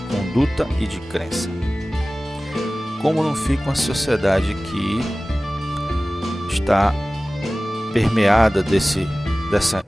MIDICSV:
0, 0, Header, 1, 6, 480
1, 0, Start_track
1, 0, Tempo, 611995
1, 1510, Time_signature, 4, 2, 24, 8
1, 7704, End_track
2, 0, Start_track
2, 0, Title_t, "Lead electric guitar"
2, 0, Program_c, 0, 29
2, 0, Note_on_c, 0, 76, 92
2, 77, Note_on_c, 0, 72, 73
2, 98, Note_off_c, 0, 76, 0
2, 522, Note_off_c, 0, 72, 0
2, 1511, Note_on_c, 0, 69, 85
2, 1566, Note_off_c, 0, 69, 0
2, 1573, Note_on_c, 0, 67, 69
2, 1623, Note_off_c, 0, 67, 0
2, 1623, Note_on_c, 0, 69, 86
2, 1871, Note_off_c, 0, 69, 0
2, 1874, Note_on_c, 0, 72, 71
2, 1979, Note_on_c, 0, 74, 89
2, 1996, Note_off_c, 0, 72, 0
2, 2336, Note_off_c, 0, 74, 0
2, 2339, Note_on_c, 0, 76, 84
2, 2456, Note_off_c, 0, 76, 0
2, 2459, Note_on_c, 0, 74, 94
2, 2806, Note_off_c, 0, 74, 0
2, 2809, Note_on_c, 0, 77, 93
2, 2915, Note_on_c, 0, 79, 95
2, 2943, Note_off_c, 0, 77, 0
2, 3290, Note_on_c, 0, 77, 88
2, 3303, Note_off_c, 0, 79, 0
2, 3406, Note_off_c, 0, 77, 0
2, 3409, Note_on_c, 0, 76, 94
2, 3773, Note_off_c, 0, 76, 0
2, 3776, Note_on_c, 0, 74, 72
2, 3900, Note_off_c, 0, 74, 0
2, 3900, Note_on_c, 0, 76, 94
2, 4261, Note_off_c, 0, 76, 0
2, 4264, Note_on_c, 0, 74, 86
2, 4370, Note_off_c, 0, 74, 0
2, 4379, Note_on_c, 0, 74, 87
2, 5073, Note_off_c, 0, 74, 0
2, 5346, Note_on_c, 0, 69, 88
2, 5709, Note_off_c, 0, 69, 0
2, 5713, Note_on_c, 0, 72, 79
2, 5834, Note_off_c, 0, 72, 0
2, 5846, Note_on_c, 0, 74, 94
2, 6201, Note_off_c, 0, 74, 0
2, 6204, Note_on_c, 0, 76, 92
2, 6243, Note_off_c, 0, 76, 0
2, 6304, Note_on_c, 0, 74, 95
2, 6656, Note_off_c, 0, 74, 0
2, 6659, Note_on_c, 0, 77, 100
2, 7018, Note_off_c, 0, 77, 0
2, 7021, Note_on_c, 0, 76, 92
2, 7266, Note_off_c, 0, 76, 0
2, 7269, Note_on_c, 0, 74, 91
2, 7704, Note_off_c, 0, 74, 0
2, 7704, End_track
3, 0, Start_track
3, 0, Title_t, "String section"
3, 0, Program_c, 1, 48
3, 0, Note_on_c, 1, 52, 68
3, 0, Note_on_c, 1, 57, 62
3, 0, Note_on_c, 1, 64, 62
3, 0, Note_on_c, 1, 69, 74
3, 1482, Note_off_c, 1, 52, 0
3, 1485, Note_off_c, 1, 64, 0
3, 1513, Note_on_c, 1, 50, 67
3, 1514, Note_on_c, 1, 74, 76
3, 7704, Note_off_c, 1, 50, 0
3, 7704, Note_off_c, 1, 57, 0
3, 7704, Note_off_c, 1, 69, 0
3, 7704, Note_off_c, 1, 74, 0
3, 7704, End_track
4, 0, Start_track
4, 0, Title_t, "Clean electric guitar"
4, 0, Program_c, 2, 27
4, 0, Note_on_c, 2, 47, 76
4, 0, Note_on_c, 2, 59, 99
4, 302, Note_off_c, 2, 47, 0
4, 304, Note_off_c, 2, 59, 0
4, 315, Note_on_c, 2, 45, 88
4, 320, Note_on_c, 2, 57, 87
4, 550, Note_off_c, 2, 45, 0
4, 550, Note_on_c, 2, 52, 83
4, 556, Note_off_c, 2, 57, 0
4, 556, Note_on_c, 2, 64, 93
4, 1023, Note_off_c, 2, 52, 0
4, 1026, Note_off_c, 2, 64, 0
4, 1029, Note_on_c, 2, 53, 86
4, 1031, Note_on_c, 2, 65, 87
4, 1263, Note_off_c, 2, 53, 0
4, 1263, Note_off_c, 2, 65, 0
4, 1267, Note_on_c, 2, 45, 85
4, 1272, Note_on_c, 2, 57, 83
4, 1501, Note_off_c, 2, 45, 0
4, 1504, Note_off_c, 2, 57, 0
4, 1512, Note_on_c, 2, 62, 87
4, 1513, Note_on_c, 2, 50, 82
4, 1984, Note_off_c, 2, 50, 0
4, 1984, Note_off_c, 2, 62, 0
4, 1998, Note_on_c, 2, 57, 86
4, 2000, Note_on_c, 2, 69, 96
4, 2703, Note_on_c, 2, 50, 89
4, 2707, Note_off_c, 2, 57, 0
4, 2708, Note_off_c, 2, 69, 0
4, 2712, Note_on_c, 2, 62, 101
4, 3419, Note_off_c, 2, 50, 0
4, 3424, Note_off_c, 2, 62, 0
4, 3436, Note_on_c, 2, 52, 90
4, 3437, Note_on_c, 2, 64, 88
4, 4145, Note_off_c, 2, 52, 0
4, 4146, Note_off_c, 2, 64, 0
4, 4148, Note_on_c, 2, 50, 87
4, 4156, Note_on_c, 2, 62, 92
4, 4618, Note_off_c, 2, 50, 0
4, 4621, Note_off_c, 2, 62, 0
4, 4621, Note_on_c, 2, 53, 93
4, 4625, Note_on_c, 2, 65, 94
4, 5098, Note_off_c, 2, 53, 0
4, 5100, Note_off_c, 2, 65, 0
4, 5103, Note_on_c, 2, 55, 88
4, 5112, Note_on_c, 2, 67, 100
4, 5339, Note_off_c, 2, 55, 0
4, 5343, Note_off_c, 2, 67, 0
4, 5344, Note_on_c, 2, 50, 85
4, 5351, Note_on_c, 2, 62, 97
4, 5819, Note_off_c, 2, 50, 0
4, 5822, Note_off_c, 2, 62, 0
4, 5822, Note_on_c, 2, 69, 92
4, 5824, Note_on_c, 2, 57, 91
4, 6536, Note_on_c, 2, 50, 97
4, 6537, Note_on_c, 2, 62, 91
4, 6538, Note_off_c, 2, 69, 0
4, 6539, Note_off_c, 2, 57, 0
4, 7254, Note_off_c, 2, 50, 0
4, 7255, Note_off_c, 2, 62, 0
4, 7257, Note_on_c, 2, 52, 83
4, 7263, Note_on_c, 2, 64, 103
4, 7704, Note_off_c, 2, 52, 0
4, 7704, Note_off_c, 2, 64, 0
4, 7704, End_track
5, 0, Start_track
5, 0, Title_t, "Fingered electric bass"
5, 0, Program_c, 3, 33
5, 0, Note_on_c, 3, 35, 91
5, 280, Note_off_c, 3, 35, 0
5, 314, Note_on_c, 3, 33, 83
5, 536, Note_off_c, 3, 33, 0
5, 551, Note_on_c, 3, 40, 89
5, 999, Note_off_c, 3, 40, 0
5, 1036, Note_on_c, 3, 41, 88
5, 1256, Note_off_c, 3, 41, 0
5, 1272, Note_on_c, 3, 33, 86
5, 1494, Note_off_c, 3, 33, 0
5, 1513, Note_on_c, 3, 38, 91
5, 1960, Note_off_c, 3, 38, 0
5, 1996, Note_on_c, 3, 45, 85
5, 2682, Note_off_c, 3, 45, 0
5, 2714, Note_on_c, 3, 38, 86
5, 3400, Note_off_c, 3, 38, 0
5, 3436, Note_on_c, 3, 40, 91
5, 4121, Note_off_c, 3, 40, 0
5, 4151, Note_on_c, 3, 38, 95
5, 4598, Note_off_c, 3, 38, 0
5, 4629, Note_on_c, 3, 41, 91
5, 5078, Note_off_c, 3, 41, 0
5, 5111, Note_on_c, 3, 43, 88
5, 5333, Note_off_c, 3, 43, 0
5, 5352, Note_on_c, 3, 38, 90
5, 5799, Note_off_c, 3, 38, 0
5, 5821, Note_on_c, 3, 45, 90
5, 6513, Note_off_c, 3, 45, 0
5, 6547, Note_on_c, 3, 38, 92
5, 7236, Note_off_c, 3, 38, 0
5, 7270, Note_on_c, 3, 40, 92
5, 7704, Note_off_c, 3, 40, 0
5, 7704, End_track
6, 0, Start_track
6, 0, Title_t, "Drums"
6, 73, Note_on_c, 9, 51, 91
6, 81, Note_on_c, 9, 38, 106
6, 151, Note_off_c, 9, 51, 0
6, 159, Note_off_c, 9, 38, 0
6, 314, Note_on_c, 9, 36, 93
6, 318, Note_on_c, 9, 51, 63
6, 393, Note_off_c, 9, 36, 0
6, 397, Note_off_c, 9, 51, 0
6, 553, Note_on_c, 9, 36, 109
6, 557, Note_on_c, 9, 51, 95
6, 631, Note_off_c, 9, 36, 0
6, 636, Note_off_c, 9, 51, 0
6, 795, Note_on_c, 9, 51, 69
6, 874, Note_off_c, 9, 51, 0
6, 1026, Note_on_c, 9, 51, 94
6, 1034, Note_on_c, 9, 38, 102
6, 1105, Note_off_c, 9, 51, 0
6, 1113, Note_off_c, 9, 38, 0
6, 1271, Note_on_c, 9, 51, 66
6, 1273, Note_on_c, 9, 36, 100
6, 1349, Note_off_c, 9, 51, 0
6, 1351, Note_off_c, 9, 36, 0
6, 1407, Note_on_c, 9, 38, 36
6, 1486, Note_off_c, 9, 38, 0
6, 1516, Note_on_c, 9, 36, 100
6, 1524, Note_on_c, 9, 51, 94
6, 1594, Note_off_c, 9, 36, 0
6, 1603, Note_off_c, 9, 51, 0
6, 1761, Note_on_c, 9, 51, 69
6, 1839, Note_off_c, 9, 51, 0
6, 1888, Note_on_c, 9, 38, 33
6, 1966, Note_off_c, 9, 38, 0
6, 1999, Note_on_c, 9, 51, 96
6, 2007, Note_on_c, 9, 38, 109
6, 2077, Note_off_c, 9, 51, 0
6, 2085, Note_off_c, 9, 38, 0
6, 2245, Note_on_c, 9, 51, 65
6, 2324, Note_off_c, 9, 51, 0
6, 2375, Note_on_c, 9, 38, 33
6, 2454, Note_off_c, 9, 38, 0
6, 2482, Note_on_c, 9, 51, 98
6, 2561, Note_off_c, 9, 51, 0
6, 2716, Note_on_c, 9, 36, 98
6, 2718, Note_on_c, 9, 51, 69
6, 2794, Note_off_c, 9, 36, 0
6, 2797, Note_off_c, 9, 51, 0
6, 2962, Note_on_c, 9, 51, 90
6, 2970, Note_on_c, 9, 38, 110
6, 3040, Note_off_c, 9, 51, 0
6, 3048, Note_off_c, 9, 38, 0
6, 3206, Note_on_c, 9, 51, 63
6, 3284, Note_off_c, 9, 51, 0
6, 3436, Note_on_c, 9, 36, 102
6, 3442, Note_on_c, 9, 51, 87
6, 3515, Note_off_c, 9, 36, 0
6, 3521, Note_off_c, 9, 51, 0
6, 3575, Note_on_c, 9, 38, 34
6, 3654, Note_off_c, 9, 38, 0
6, 3683, Note_on_c, 9, 51, 62
6, 3761, Note_off_c, 9, 51, 0
6, 3917, Note_on_c, 9, 51, 85
6, 3924, Note_on_c, 9, 38, 110
6, 3995, Note_off_c, 9, 51, 0
6, 4003, Note_off_c, 9, 38, 0
6, 4153, Note_on_c, 9, 36, 93
6, 4160, Note_on_c, 9, 51, 64
6, 4232, Note_off_c, 9, 36, 0
6, 4239, Note_off_c, 9, 51, 0
6, 4398, Note_on_c, 9, 51, 89
6, 4477, Note_off_c, 9, 51, 0
6, 4632, Note_on_c, 9, 36, 97
6, 4634, Note_on_c, 9, 51, 65
6, 4711, Note_off_c, 9, 36, 0
6, 4713, Note_off_c, 9, 51, 0
6, 4876, Note_on_c, 9, 51, 97
6, 4883, Note_on_c, 9, 38, 101
6, 4954, Note_off_c, 9, 51, 0
6, 4962, Note_off_c, 9, 38, 0
6, 5113, Note_on_c, 9, 36, 100
6, 5122, Note_on_c, 9, 51, 71
6, 5192, Note_off_c, 9, 36, 0
6, 5200, Note_off_c, 9, 51, 0
6, 5247, Note_on_c, 9, 38, 37
6, 5325, Note_off_c, 9, 38, 0
6, 5351, Note_on_c, 9, 36, 103
6, 5354, Note_on_c, 9, 51, 93
6, 5429, Note_off_c, 9, 36, 0
6, 5432, Note_off_c, 9, 51, 0
6, 5596, Note_on_c, 9, 51, 72
6, 5674, Note_off_c, 9, 51, 0
6, 5828, Note_on_c, 9, 51, 92
6, 5836, Note_on_c, 9, 38, 109
6, 5906, Note_off_c, 9, 51, 0
6, 5914, Note_off_c, 9, 38, 0
6, 6072, Note_on_c, 9, 51, 69
6, 6151, Note_off_c, 9, 51, 0
6, 6311, Note_on_c, 9, 51, 106
6, 6389, Note_off_c, 9, 51, 0
6, 6547, Note_on_c, 9, 51, 66
6, 6549, Note_on_c, 9, 36, 99
6, 6626, Note_off_c, 9, 51, 0
6, 6627, Note_off_c, 9, 36, 0
6, 6790, Note_on_c, 9, 51, 91
6, 6798, Note_on_c, 9, 38, 104
6, 6868, Note_off_c, 9, 51, 0
6, 6876, Note_off_c, 9, 38, 0
6, 7027, Note_on_c, 9, 51, 66
6, 7105, Note_off_c, 9, 51, 0
6, 7266, Note_on_c, 9, 51, 96
6, 7267, Note_on_c, 9, 36, 104
6, 7345, Note_off_c, 9, 51, 0
6, 7346, Note_off_c, 9, 36, 0
6, 7505, Note_on_c, 9, 51, 66
6, 7584, Note_off_c, 9, 51, 0
6, 7704, End_track
0, 0, End_of_file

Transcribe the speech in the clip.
conduta e de crença. Como não fica uma sociedade que está permeada desse, dessa